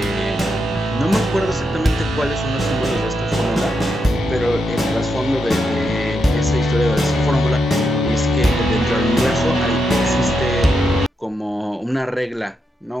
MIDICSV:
0, 0, Header, 1, 7, 480
1, 0, Start_track
1, 0, Key_signature, 3, "major"
1, 0, Tempo, 732601
1, 1217, Time_signature, 3, 2, 24, 8
1, 7248, End_track
2, 0, Start_track
2, 0, Title_t, "Vibraphone"
2, 0, Program_c, 0, 11
2, 0, Note_on_c, 0, 69, 74
2, 256, Note_off_c, 0, 69, 0
2, 258, Note_on_c, 0, 71, 70
2, 731, Note_off_c, 0, 71, 0
2, 739, Note_on_c, 0, 71, 65
2, 1218, Note_off_c, 0, 71, 0
2, 1219, Note_on_c, 0, 69, 74
2, 1698, Note_off_c, 0, 69, 0
2, 1703, Note_on_c, 0, 71, 73
2, 2170, Note_off_c, 0, 71, 0
2, 2178, Note_on_c, 0, 71, 71
2, 2646, Note_off_c, 0, 71, 0
2, 2653, Note_on_c, 0, 71, 68
2, 3134, Note_on_c, 0, 73, 66
2, 3136, Note_off_c, 0, 71, 0
2, 3608, Note_off_c, 0, 73, 0
2, 3616, Note_on_c, 0, 73, 64
2, 4092, Note_on_c, 0, 71, 74
2, 4097, Note_off_c, 0, 73, 0
2, 4573, Note_on_c, 0, 73, 70
2, 4575, Note_off_c, 0, 71, 0
2, 5043, Note_off_c, 0, 73, 0
2, 5051, Note_on_c, 0, 73, 68
2, 5532, Note_on_c, 0, 71, 80
2, 5533, Note_off_c, 0, 73, 0
2, 6013, Note_off_c, 0, 71, 0
2, 6014, Note_on_c, 0, 73, 76
2, 6488, Note_off_c, 0, 73, 0
2, 6496, Note_on_c, 0, 73, 79
2, 6972, Note_on_c, 0, 71, 94
2, 6974, Note_off_c, 0, 73, 0
2, 7248, Note_off_c, 0, 71, 0
2, 7248, End_track
3, 0, Start_track
3, 0, Title_t, "Clean electric guitar"
3, 0, Program_c, 1, 27
3, 0, Note_on_c, 1, 45, 64
3, 0, Note_on_c, 1, 64, 61
3, 12, Note_on_c, 1, 52, 54
3, 490, Note_off_c, 1, 64, 0
3, 492, Note_on_c, 1, 64, 63
3, 974, Note_on_c, 1, 61, 56
3, 1208, Note_off_c, 1, 45, 0
3, 1210, Note_on_c, 1, 45, 66
3, 1451, Note_off_c, 1, 52, 0
3, 1454, Note_on_c, 1, 52, 57
3, 1695, Note_off_c, 1, 64, 0
3, 1937, Note_on_c, 1, 64, 65
3, 2176, Note_off_c, 1, 61, 0
3, 2414, Note_off_c, 1, 45, 0
3, 2416, Note_on_c, 1, 61, 61
3, 2656, Note_off_c, 1, 52, 0
3, 2657, Note_off_c, 1, 61, 0
3, 2657, Note_off_c, 1, 64, 0
3, 7248, End_track
4, 0, Start_track
4, 0, Title_t, "Distorted electric guitar"
4, 0, Program_c, 2, 30
4, 2653, Note_on_c, 2, 45, 75
4, 2655, Note_on_c, 2, 52, 72
4, 2656, Note_on_c, 2, 57, 82
4, 2660, Note_on_c, 2, 61, 82
4, 2663, Note_on_c, 2, 64, 82
4, 2882, Note_off_c, 2, 45, 0
4, 2886, Note_off_c, 2, 52, 0
4, 2890, Note_on_c, 2, 45, 64
4, 2892, Note_off_c, 2, 57, 0
4, 2893, Note_off_c, 2, 64, 0
4, 2894, Note_on_c, 2, 52, 63
4, 2895, Note_off_c, 2, 61, 0
4, 2895, Note_on_c, 2, 57, 70
4, 2898, Note_on_c, 2, 61, 70
4, 2901, Note_on_c, 2, 64, 72
4, 3123, Note_off_c, 2, 45, 0
4, 3124, Note_off_c, 2, 52, 0
4, 3131, Note_on_c, 2, 45, 76
4, 3132, Note_off_c, 2, 57, 0
4, 3132, Note_on_c, 2, 52, 78
4, 3133, Note_off_c, 2, 64, 0
4, 3135, Note_on_c, 2, 57, 82
4, 3136, Note_off_c, 2, 61, 0
4, 3139, Note_on_c, 2, 61, 82
4, 3141, Note_on_c, 2, 64, 88
4, 3361, Note_off_c, 2, 45, 0
4, 3364, Note_off_c, 2, 52, 0
4, 3366, Note_off_c, 2, 57, 0
4, 3367, Note_off_c, 2, 61, 0
4, 3369, Note_on_c, 2, 45, 68
4, 3370, Note_off_c, 2, 64, 0
4, 3372, Note_on_c, 2, 52, 75
4, 3374, Note_on_c, 2, 57, 76
4, 3374, Note_on_c, 2, 61, 77
4, 3377, Note_on_c, 2, 64, 74
4, 3600, Note_off_c, 2, 45, 0
4, 3603, Note_off_c, 2, 52, 0
4, 3606, Note_off_c, 2, 57, 0
4, 3608, Note_off_c, 2, 61, 0
4, 3608, Note_on_c, 2, 45, 66
4, 3610, Note_off_c, 2, 64, 0
4, 3611, Note_on_c, 2, 52, 69
4, 3614, Note_on_c, 2, 57, 79
4, 3616, Note_on_c, 2, 61, 83
4, 3617, Note_on_c, 2, 64, 80
4, 3838, Note_off_c, 2, 45, 0
4, 3844, Note_off_c, 2, 52, 0
4, 3844, Note_off_c, 2, 57, 0
4, 3846, Note_off_c, 2, 61, 0
4, 3846, Note_on_c, 2, 45, 85
4, 3848, Note_off_c, 2, 64, 0
4, 3852, Note_on_c, 2, 52, 75
4, 3852, Note_on_c, 2, 57, 88
4, 3854, Note_on_c, 2, 61, 85
4, 3856, Note_on_c, 2, 64, 85
4, 4077, Note_off_c, 2, 45, 0
4, 4080, Note_off_c, 2, 52, 0
4, 4080, Note_off_c, 2, 57, 0
4, 4081, Note_off_c, 2, 61, 0
4, 4082, Note_off_c, 2, 64, 0
4, 4084, Note_on_c, 2, 50, 83
4, 4089, Note_on_c, 2, 57, 83
4, 4089, Note_on_c, 2, 62, 90
4, 4093, Note_on_c, 2, 66, 81
4, 4321, Note_off_c, 2, 50, 0
4, 4323, Note_off_c, 2, 57, 0
4, 4324, Note_off_c, 2, 62, 0
4, 4329, Note_on_c, 2, 50, 75
4, 4331, Note_on_c, 2, 57, 78
4, 4332, Note_on_c, 2, 62, 83
4, 4334, Note_off_c, 2, 66, 0
4, 4336, Note_on_c, 2, 66, 85
4, 4564, Note_off_c, 2, 50, 0
4, 4567, Note_off_c, 2, 57, 0
4, 4569, Note_off_c, 2, 62, 0
4, 4571, Note_on_c, 2, 50, 82
4, 4575, Note_on_c, 2, 57, 96
4, 4576, Note_off_c, 2, 66, 0
4, 4577, Note_on_c, 2, 62, 95
4, 4578, Note_on_c, 2, 66, 96
4, 4800, Note_off_c, 2, 50, 0
4, 4801, Note_off_c, 2, 57, 0
4, 4806, Note_off_c, 2, 62, 0
4, 4808, Note_on_c, 2, 50, 76
4, 4809, Note_on_c, 2, 57, 79
4, 4813, Note_off_c, 2, 66, 0
4, 4814, Note_on_c, 2, 62, 85
4, 4815, Note_on_c, 2, 66, 92
4, 5044, Note_off_c, 2, 50, 0
4, 5046, Note_off_c, 2, 57, 0
4, 5049, Note_off_c, 2, 62, 0
4, 5052, Note_on_c, 2, 50, 84
4, 5054, Note_on_c, 2, 57, 82
4, 5057, Note_off_c, 2, 66, 0
4, 5057, Note_on_c, 2, 62, 87
4, 5060, Note_on_c, 2, 66, 82
4, 5281, Note_off_c, 2, 50, 0
4, 5285, Note_off_c, 2, 57, 0
4, 5287, Note_off_c, 2, 62, 0
4, 5289, Note_on_c, 2, 50, 95
4, 5293, Note_on_c, 2, 57, 89
4, 5295, Note_off_c, 2, 66, 0
4, 5295, Note_on_c, 2, 62, 89
4, 5297, Note_on_c, 2, 66, 101
4, 5518, Note_off_c, 2, 50, 0
4, 5520, Note_off_c, 2, 57, 0
4, 5521, Note_off_c, 2, 62, 0
4, 5531, Note_on_c, 2, 52, 86
4, 5533, Note_on_c, 2, 54, 90
4, 5536, Note_off_c, 2, 66, 0
4, 5537, Note_on_c, 2, 59, 95
4, 5538, Note_on_c, 2, 64, 102
4, 5764, Note_off_c, 2, 52, 0
4, 5772, Note_off_c, 2, 59, 0
4, 5772, Note_off_c, 2, 64, 0
4, 5772, Note_on_c, 2, 52, 74
4, 5774, Note_off_c, 2, 54, 0
4, 5777, Note_on_c, 2, 54, 86
4, 5780, Note_on_c, 2, 59, 91
4, 5780, Note_on_c, 2, 64, 88
4, 6003, Note_off_c, 2, 52, 0
4, 6009, Note_off_c, 2, 54, 0
4, 6009, Note_off_c, 2, 59, 0
4, 6009, Note_off_c, 2, 64, 0
4, 6011, Note_on_c, 2, 52, 101
4, 6011, Note_on_c, 2, 54, 103
4, 6017, Note_on_c, 2, 59, 104
4, 6017, Note_on_c, 2, 64, 102
4, 6244, Note_off_c, 2, 52, 0
4, 6250, Note_off_c, 2, 54, 0
4, 6251, Note_off_c, 2, 59, 0
4, 6251, Note_off_c, 2, 64, 0
4, 6251, Note_on_c, 2, 52, 89
4, 6253, Note_on_c, 2, 54, 87
4, 6258, Note_on_c, 2, 59, 92
4, 6259, Note_on_c, 2, 64, 93
4, 6484, Note_off_c, 2, 52, 0
4, 6492, Note_off_c, 2, 59, 0
4, 6492, Note_off_c, 2, 64, 0
4, 6492, Note_on_c, 2, 52, 81
4, 6493, Note_off_c, 2, 54, 0
4, 6496, Note_on_c, 2, 54, 84
4, 6500, Note_on_c, 2, 59, 84
4, 6500, Note_on_c, 2, 64, 92
4, 6725, Note_off_c, 2, 52, 0
4, 6733, Note_off_c, 2, 59, 0
4, 6733, Note_on_c, 2, 52, 94
4, 6734, Note_off_c, 2, 54, 0
4, 6736, Note_off_c, 2, 64, 0
4, 6737, Note_on_c, 2, 54, 101
4, 6741, Note_on_c, 2, 59, 97
4, 6744, Note_on_c, 2, 64, 114
4, 6959, Note_off_c, 2, 52, 0
4, 6962, Note_off_c, 2, 59, 0
4, 6964, Note_off_c, 2, 64, 0
4, 6974, Note_on_c, 2, 42, 91
4, 6976, Note_off_c, 2, 54, 0
4, 6977, Note_on_c, 2, 49, 99
4, 6979, Note_on_c, 2, 54, 93
4, 6981, Note_on_c, 2, 57, 95
4, 6982, Note_on_c, 2, 61, 102
4, 7202, Note_off_c, 2, 42, 0
4, 7206, Note_off_c, 2, 49, 0
4, 7207, Note_off_c, 2, 54, 0
4, 7210, Note_off_c, 2, 57, 0
4, 7210, Note_on_c, 2, 42, 80
4, 7213, Note_off_c, 2, 61, 0
4, 7214, Note_on_c, 2, 49, 87
4, 7214, Note_on_c, 2, 54, 87
4, 7218, Note_on_c, 2, 57, 86
4, 7221, Note_on_c, 2, 61, 101
4, 7248, Note_off_c, 2, 42, 0
4, 7248, Note_off_c, 2, 49, 0
4, 7248, Note_off_c, 2, 54, 0
4, 7248, Note_off_c, 2, 57, 0
4, 7248, Note_off_c, 2, 61, 0
4, 7248, End_track
5, 0, Start_track
5, 0, Title_t, "Distorted electric guitar"
5, 0, Program_c, 3, 30
5, 0, Note_on_c, 3, 45, 67
5, 0, Note_on_c, 3, 52, 75
5, 0, Note_on_c, 3, 57, 75
5, 1208, Note_off_c, 3, 45, 0
5, 1211, Note_on_c, 3, 45, 82
5, 1220, Note_off_c, 3, 52, 0
5, 1223, Note_on_c, 3, 52, 75
5, 1229, Note_off_c, 3, 57, 0
5, 1232, Note_on_c, 3, 57, 86
5, 2640, Note_off_c, 3, 45, 0
5, 2646, Note_off_c, 3, 52, 0
5, 2651, Note_off_c, 3, 57, 0
5, 5531, Note_on_c, 3, 40, 83
5, 5535, Note_on_c, 3, 47, 85
5, 5539, Note_on_c, 3, 52, 101
5, 5765, Note_off_c, 3, 40, 0
5, 5767, Note_off_c, 3, 47, 0
5, 5769, Note_off_c, 3, 52, 0
5, 5773, Note_on_c, 3, 40, 73
5, 5775, Note_on_c, 3, 47, 79
5, 5777, Note_on_c, 3, 52, 83
5, 6002, Note_off_c, 3, 40, 0
5, 6004, Note_off_c, 3, 47, 0
5, 6009, Note_on_c, 3, 40, 83
5, 6010, Note_off_c, 3, 52, 0
5, 6012, Note_on_c, 3, 47, 93
5, 6018, Note_on_c, 3, 52, 95
5, 6239, Note_off_c, 3, 40, 0
5, 6244, Note_off_c, 3, 47, 0
5, 6247, Note_on_c, 3, 40, 77
5, 6248, Note_off_c, 3, 52, 0
5, 6252, Note_on_c, 3, 47, 86
5, 6256, Note_on_c, 3, 52, 86
5, 6484, Note_off_c, 3, 40, 0
5, 6489, Note_off_c, 3, 47, 0
5, 6492, Note_off_c, 3, 52, 0
5, 6492, Note_on_c, 3, 40, 82
5, 6497, Note_on_c, 3, 47, 77
5, 6500, Note_on_c, 3, 52, 89
5, 6721, Note_off_c, 3, 40, 0
5, 6725, Note_off_c, 3, 47, 0
5, 6729, Note_on_c, 3, 40, 95
5, 6730, Note_off_c, 3, 52, 0
5, 6733, Note_on_c, 3, 47, 101
5, 6738, Note_on_c, 3, 52, 102
5, 6957, Note_off_c, 3, 40, 0
5, 6958, Note_off_c, 3, 47, 0
5, 6961, Note_off_c, 3, 52, 0
5, 6969, Note_on_c, 3, 42, 92
5, 6971, Note_on_c, 3, 49, 91
5, 6974, Note_on_c, 3, 54, 105
5, 7201, Note_off_c, 3, 42, 0
5, 7203, Note_off_c, 3, 49, 0
5, 7207, Note_off_c, 3, 54, 0
5, 7209, Note_on_c, 3, 42, 72
5, 7211, Note_on_c, 3, 49, 77
5, 7214, Note_on_c, 3, 54, 87
5, 7248, Note_off_c, 3, 42, 0
5, 7248, Note_off_c, 3, 49, 0
5, 7248, Note_off_c, 3, 54, 0
5, 7248, End_track
6, 0, Start_track
6, 0, Title_t, "Fingered electric bass"
6, 0, Program_c, 4, 33
6, 15, Note_on_c, 4, 33, 75
6, 205, Note_off_c, 4, 33, 0
6, 254, Note_on_c, 4, 33, 72
6, 445, Note_off_c, 4, 33, 0
6, 493, Note_on_c, 4, 33, 76
6, 684, Note_off_c, 4, 33, 0
6, 736, Note_on_c, 4, 33, 79
6, 926, Note_off_c, 4, 33, 0
6, 977, Note_on_c, 4, 28, 73
6, 1167, Note_off_c, 4, 28, 0
6, 1215, Note_on_c, 4, 33, 77
6, 1406, Note_off_c, 4, 33, 0
6, 1460, Note_on_c, 4, 33, 75
6, 1649, Note_off_c, 4, 33, 0
6, 1698, Note_on_c, 4, 33, 79
6, 1887, Note_off_c, 4, 33, 0
6, 1935, Note_on_c, 4, 33, 78
6, 2126, Note_off_c, 4, 33, 0
6, 2174, Note_on_c, 4, 33, 81
6, 2555, Note_off_c, 4, 33, 0
6, 2651, Note_on_c, 4, 33, 69
6, 3077, Note_off_c, 4, 33, 0
6, 3132, Note_on_c, 4, 33, 71
6, 3558, Note_off_c, 4, 33, 0
6, 3614, Note_on_c, 4, 40, 77
6, 3827, Note_off_c, 4, 40, 0
6, 3852, Note_on_c, 4, 33, 73
6, 4066, Note_off_c, 4, 33, 0
6, 4088, Note_on_c, 4, 38, 75
6, 4515, Note_off_c, 4, 38, 0
6, 4566, Note_on_c, 4, 38, 77
6, 4994, Note_off_c, 4, 38, 0
6, 5049, Note_on_c, 4, 45, 81
6, 5264, Note_off_c, 4, 45, 0
6, 5285, Note_on_c, 4, 38, 82
6, 5501, Note_off_c, 4, 38, 0
6, 5530, Note_on_c, 4, 28, 83
6, 5956, Note_off_c, 4, 28, 0
6, 6009, Note_on_c, 4, 28, 84
6, 6434, Note_off_c, 4, 28, 0
6, 6488, Note_on_c, 4, 35, 94
6, 6702, Note_off_c, 4, 35, 0
6, 6728, Note_on_c, 4, 28, 85
6, 6942, Note_off_c, 4, 28, 0
6, 6971, Note_on_c, 4, 30, 92
6, 7248, Note_off_c, 4, 30, 0
6, 7248, End_track
7, 0, Start_track
7, 0, Title_t, "Drums"
7, 14, Note_on_c, 9, 51, 55
7, 79, Note_off_c, 9, 51, 0
7, 256, Note_on_c, 9, 38, 66
7, 256, Note_on_c, 9, 51, 52
7, 322, Note_off_c, 9, 38, 0
7, 322, Note_off_c, 9, 51, 0
7, 737, Note_on_c, 9, 38, 77
7, 737, Note_on_c, 9, 51, 58
7, 802, Note_off_c, 9, 38, 0
7, 802, Note_off_c, 9, 51, 0
7, 1215, Note_on_c, 9, 51, 64
7, 1216, Note_on_c, 9, 36, 99
7, 1281, Note_off_c, 9, 51, 0
7, 1282, Note_off_c, 9, 36, 0
7, 1696, Note_on_c, 9, 38, 49
7, 1762, Note_off_c, 9, 38, 0
7, 1856, Note_on_c, 9, 38, 50
7, 1921, Note_off_c, 9, 38, 0
7, 2174, Note_on_c, 9, 38, 63
7, 2240, Note_off_c, 9, 38, 0
7, 2334, Note_on_c, 9, 38, 76
7, 2399, Note_off_c, 9, 38, 0
7, 2493, Note_on_c, 9, 38, 75
7, 2558, Note_off_c, 9, 38, 0
7, 2650, Note_on_c, 9, 42, 58
7, 2653, Note_on_c, 9, 36, 86
7, 2715, Note_off_c, 9, 42, 0
7, 2718, Note_off_c, 9, 36, 0
7, 3129, Note_on_c, 9, 38, 68
7, 3129, Note_on_c, 9, 42, 54
7, 3194, Note_off_c, 9, 38, 0
7, 3194, Note_off_c, 9, 42, 0
7, 3607, Note_on_c, 9, 38, 76
7, 3607, Note_on_c, 9, 42, 59
7, 3672, Note_off_c, 9, 38, 0
7, 3672, Note_off_c, 9, 42, 0
7, 4087, Note_on_c, 9, 42, 60
7, 4089, Note_on_c, 9, 36, 96
7, 4153, Note_off_c, 9, 42, 0
7, 4154, Note_off_c, 9, 36, 0
7, 4568, Note_on_c, 9, 38, 73
7, 4568, Note_on_c, 9, 42, 64
7, 4634, Note_off_c, 9, 38, 0
7, 4634, Note_off_c, 9, 42, 0
7, 5050, Note_on_c, 9, 38, 81
7, 5050, Note_on_c, 9, 42, 73
7, 5116, Note_off_c, 9, 38, 0
7, 5116, Note_off_c, 9, 42, 0
7, 5527, Note_on_c, 9, 42, 70
7, 5529, Note_on_c, 9, 36, 109
7, 5592, Note_off_c, 9, 42, 0
7, 5595, Note_off_c, 9, 36, 0
7, 6009, Note_on_c, 9, 38, 78
7, 6009, Note_on_c, 9, 42, 69
7, 6074, Note_off_c, 9, 38, 0
7, 6074, Note_off_c, 9, 42, 0
7, 6490, Note_on_c, 9, 38, 84
7, 6490, Note_on_c, 9, 42, 73
7, 6555, Note_off_c, 9, 38, 0
7, 6555, Note_off_c, 9, 42, 0
7, 6970, Note_on_c, 9, 36, 117
7, 7036, Note_off_c, 9, 36, 0
7, 7248, End_track
0, 0, End_of_file